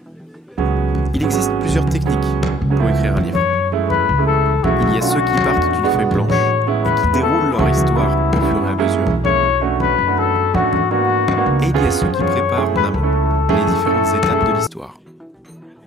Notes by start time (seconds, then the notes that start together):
0.58 C#2 F#3 G#3 B3 C#4, high conga
0.77 high conga
0.95 high conga
1.13 G#1, high conga
1.22 F#3 G#3 B3 C#4
1.32 F#3 G#3 B3 C#4, high conga
1.50 high conga
1.69 C#2, high conga
1.87 high conga
2.05 F#3 G#3 B3 C#4, high conga
2.25 high conga
2.43 high conga
2.61 C#2, high conga
2.70 F#3 G#3 B3 C#4
2.79 F3 A3 B3 E4, high conga
2.99 high conga
3.17 F#2, high conga
3.35 C#5, high conga
3.54 high conga
3.72 G#3 A3 C#4 E4, high conga
3.90 B4, high conga
4.09 C#2, high conga
4.18 G#3 A3 C#4 E4
4.27 A4, high conga
4.46 high conga
4.64 B1 G#3 A3 C#4 E4 F#4, high conga
4.82 high conga
5.00 A3 C#4 D4 F#4, high conga
5.19 high conga
5.37 high conga
5.46 A3 C#4 D4 F#4
5.56 E2, high conga
5.75 high conga
5.83 G#3 B3 D4 F#4
5.93 B1, high conga
6.11 A1, high conga
6.29 G#3 B3 D4 F#4 C#5, high conga
6.48 high conga
6.67 G#3 B3 C#4 E4, high conga
6.84 B4, high conga
7.03 E2, high conga
7.12 G#3 B3 C#4 E4
7.22 A4, high conga
7.41 high conga
7.53 E4
7.58 C#2 G#3 B3 C#4 E4 F#4, high conga
7.77 high conga
7.95 G3 B3 C#4 E4, high conga
8.15 high conga
8.33 high conga
8.41 G3 B3 C#4 E4
8.51 F#2, high conga
8.70 high conga
8.78 G#3 A#3 C#4 E4
8.88 high conga
9.06 B1, high conga
9.25 G#3 A#3 C#4 E4 C#5, high conga
9.43 high conga
9.61 A3 C#4 D4 F#4, high conga
9.80 B4, high conga
9.98 F#2, high conga
10.07 A3 C#4 D4 F#4
10.17 A4, high conga
10.36 high conga
10.54 G#2 A3 C#4 D4 F#4, high conga
10.73 high conga
10.91 A#3 B3 D4 F#4, high conga
11.10 high conga
11.28 high conga
11.37 A#3 B3 D4 F#4
11.46 C#2, high conga
11.65 high conga
11.74 B3 C#4 F4 G#4
11.83 F2, high conga
12.02 F#2, high conga
12.14 C5
12.20 B3 C#4 F4 G#4 C#5, high conga
12.39 high conga
12.56 A3 C#4 E4 G#4, high conga
12.76 B4, high conga
12.94 C#2 A4, high conga
13.03 A3 C#4 E4 A4
13.13 high conga
13.31 high conga
13.49 F#2 A3 C#4 E4 G#4, high conga
13.67 high conga
13.85 A3 C#4 E4 A4, high conga
14.05 high conga
14.23 high conga
14.31 A3 C#4 E4 G#4
14.41 A2, high conga
14.59 high conga